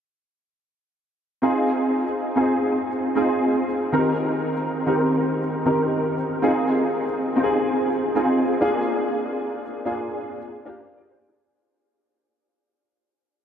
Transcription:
1.42 C4 D#4 F4 G#4
2.36 C4 D#4 F4 G#4
3.15 C4 D#4 F4 G#4
3.92 D#3 C4 D#4 G4 A#4
4.86 D#3 C4 D#4 G4 A#4
5.65 D#3 C4 D#4 G4 A#4
6.42 C4 D#4 F4 G#4
7.36 C4 D#4 F4 G4
7.43 G#4
8.15 C4 D#4 F4 G#4
8.60 A#3 D4 F4 G#4
9.85 A#3 D4 F4 G#4
10.65 A#3 D4 F4 G4
10.80 C5 F5
10.97 G#4 D5
11.11 G4 C5
11.28 D4 G#4

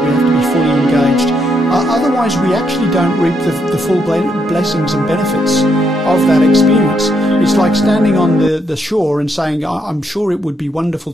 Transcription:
Already playing: E3 B3 C#4 G#4 C#5
2.90 D#3
2.97 G#3
3.30 C5
3.66 C4

